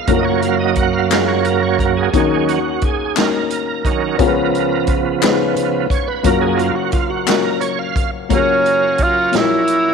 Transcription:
Already playing: C#2 C#3 G#3 B3 C#4 F4 G#4 A#4
0.07 F#1 F#2 F#3 A#3 C#4 F4 F#4 A4 A#4, kick, closed hi-hat
0.17 A#4 D#5
0.25 C#5
0.41 F5, closed hi-hat
0.59 D#5
0.76 F#5, kick, closed hi-hat
0.93 F5
1.10 A#3 C#4 F4 F#4 G#4, snare, clap, closed hi-hat
1.28 C#5
1.45 A#4, closed hi-hat
1.62 C#5
1.79 A#4, kick, closed hi-hat
1.97 G#4
2.13 D#2 D#3 F#3 A#3 C#4 D#4 F#4 A#4, kick, closed hi-hat
2.49 F#4, closed hi-hat
2.82 G#4, kick, closed hi-hat
3.16 A#3 C#4 D#4 F#4 A#4, snare, clap, closed hi-hat
3.50 closed hi-hat
3.85 D#3 F#3 C#4, kick, closed hi-hat
4.18 C#2 C#3 F3 B3 C#4 F4 G#4 A#4, kick, closed hi-hat
4.27 B4
4.55 closed hi-hat
4.87 kick, closed hi-hat
5.21 B3 C#4 D#4 G#4 B4, snare, clap, closed hi-hat
5.28 F4
5.56 C#3 F3 B3, closed hi-hat
5.90 C#5, kick, closed hi-hat
6.08 B4
6.23 F#1 F#2 F#3 A#3 C#4 F4 F#4 A#4, kick, closed hi-hat
6.28 A#3
6.41 G#4
6.57 F4, closed hi-hat
6.75 F#4
6.92 F4, kick, closed hi-hat
7.10 F#4
7.26 A#3 C#4 F4 F#4 A#4, snare, clap, closed hi-hat
7.44 A#4
7.60 C#5, closed hi-hat
7.79 F5
7.96 kick, closed hi-hat
8.29 F#1 F#2 F#3 A#3 C#4 F4 F#4 G#4 A#4 F5, kick, closed hi-hat
8.34 C#4
8.38 A#4
8.66 closed hi-hat
8.98 kick, closed hi-hat
9.03 F4
9.32 A#1 A#2 F#3 A#3 C#4 E4 F#4 G#4, snare, closed hi-hat
9.37 E4
9.41 A#4
9.67 closed hi-hat

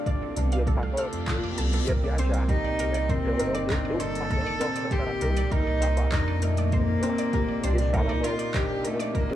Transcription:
Already playing: C3 A3 D4 F4 A4 D5
0.06 D5, kick, closed hi-hat
0.36 C2 A4 D5, closed hi-hat
0.52 F5, closed hi-hat
0.67 A3 A4, kick, closed hi-hat, reverse cymbal
0.83 F5
0.97 A4 F6, closed hi-hat
1.13 F2, closed hi-hat
1.27 F4 D6, kick, clap, closed hi-hat
1.43 D6
1.58 C2 A4 A5, closed hi-hat
1.73 A4, closed hi-hat
1.88 C2 A#3 A#4, kick, closed hi-hat
2.04 D5
2.15 A#2 C4, closed hi-hat
2.19 C5
2.34 closed hi-hat
2.48 D#4 G4 A#4, kick, closed hi-hat
2.64 D5
2.79 C2 G4 A#4, closed hi-hat
2.94 D#3 D5, closed hi-hat
3.09 A#3 C4 C5, kick, closed hi-hat
3.39 G1 D#4 A#4, closed hi-hat
3.54 D5, closed hi-hat
3.70 C4 A#4, kick, clap, closed hi-hat
3.85 D5
4.00 D#4 A4 C5, closed hi-hat
4.15 closed hi-hat
4.30 A#3 A#4, kick, closed hi-hat
4.46 D5
4.61 C4 A#4, closed hi-hat
4.76 D5, closed hi-hat
4.91 G4 C5, kick, closed hi-hat
5.21 C2 G4 A#4, closed hi-hat
5.37 D5, closed hi-hat
5.52 C2 A#3 D#4 A#4, kick, closed hi-hat
5.67 D5
5.82 D#4 C5, closed hi-hat
5.97 closed hi-hat
6.12 F2 D4 D#4 A#4, kick, clap, closed hi-hat
6.28 D5
6.42 A3 D#4 A#4, closed hi-hat
6.57 D5, closed hi-hat
6.72 A#3 C5, kick, closed hi-hat
7.03 C4 A#4, closed hi-hat
7.18 D5, closed hi-hat
7.33 G4 A#4, kick, closed hi-hat
7.49 D5
7.63 C2 D4 G4 C5, closed hi-hat
7.78 closed hi-hat
7.94 A#3 D#4 A#4, kick, closed hi-hat
8.09 D5
8.24 D#4 F4 A#4, closed hi-hat
8.39 D5, closed hi-hat
8.54 D4 G4 C5, kick, clap, closed hi-hat
8.84 A3 D#4 A#4, closed hi-hat
8.99 D5, closed hi-hat
9.15 A#3 A#4, kick, closed hi-hat
9.30 D5

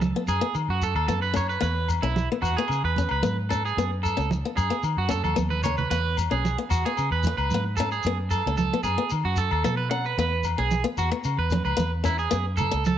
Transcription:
Already playing: C#2
0.01 muted clean electric guitar stroke, high conga, shekere
0.16 B3
0.28 F#2 G#4, muted conga, low agogo, shekere
0.41 B3
0.55 D#3, muted conga, low agogo, shekere
0.69 F#2 F#4
0.82 A4, shekere
0.95 D#2 A4, low agogo
1.08 F#2 B3 A4, high conga, shekere
1.22 B4
1.34 C#4 C#5, low agogo, shekere
1.49 B4, shekere
1.60 E2 B3 B4, muted conga, shekere
1.88 muted conga, low agogo, shekere
2.02 B1 C#4 E4
2.16 high conga, shekere
2.32 B3
2.42 E2 F#4, muted conga, low agogo, shekere
2.57 B3 G#4
2.68 C#3, muted conga, low agogo, shekere
2.84 E2 B4
2.96 C#4, high conga, shekere
3.09 C#2 B4, low agogo
3.23 G#2 B3, high conga, shekere
3.49 C#4 A4, low agogo, shekere
3.65 G#4, shekere
3.77 F#2 B3, muted conga, shekere
4.03 A4, muted conga, low agogo, shekere
4.17 C#2 C#4, shekere
4.31 high conga, shekere
4.45 B3
4.57 F#2 G#4, muted conga, low agogo, shekere
4.70 B3, shekere
4.83 D#3, muted conga, low agogo, shekere
4.97 F#2 F#4
5.09 C#4 A4, shekere
5.24 D#2 A4, high conga, low agogo, shekere
5.36 D#2 B3, high conga, shekere
5.50 B4, high conga
5.63 C#4 C#5, low conga, low agogo, shekere
5.77 B4, low conga, shekere
5.90 E2 B3 B4, shekere
6.17 muted conga, low agogo, shekere
6.31 B1 C#4 G#4
6.45 high conga, shekere
6.58 B3
6.70 E2 F#4, muted conga, low agogo, shekere
6.85 B3 G#4
6.97 C#3, muted conga, low agogo, shekere
7.11 E2 B4
7.23 C#4, high conga, shekere
7.37 C#2 B4, low agogo
7.51 G#2 B3, high conga, shekere
7.77 C#4 A4, low agogo, shekere
7.92 G#4, shekere
8.03 F#2 B3, muted conga, shekere
8.31 A4, muted conga, low agogo, shekere
8.46 C#2 C#4
8.57 A4, high conga, shekere
8.73 B3
8.83 F#2 G#4, muted conga, low agogo, shekere
8.98 B3
9.10 D#3, muted conga, low agogo, shekere
9.25 F#2 F#4
9.36 A4, shekere
9.51 D#2 A4, low agogo
9.64 B2 B3 A4, high conga, shekere
9.77 B4
9.91 C#4 F#5, low agogo
10.05 B4, shekere
10.18 E2 B3 B4, muted conga, shekere
10.44 muted conga, low agogo, shekere
10.58 B1 C#4 G#4
10.71 high conga, shekere
10.84 B3
10.98 E2 F#4, muted conga, low agogo, shekere
11.11 B3, muted clean electric guitar stroke
11.24 C#3, muted conga, low agogo, shekere
11.38 E2 B4
11.50 C#4, high conga, shekere
11.65 C#2 B4, low agogo
11.77 E2 B3, high conga, shekere
12.04 C#4 E4, low agogo, shekere
12.18 G#4, shekere
12.31 F#2 B3, muted conga, shekere
12.57 A4, muted conga, low conga, low agogo, shekere
12.71 C#2, muted steel-string acoustic guitar stroke, shekere
12.85 A4, high conga, shekere

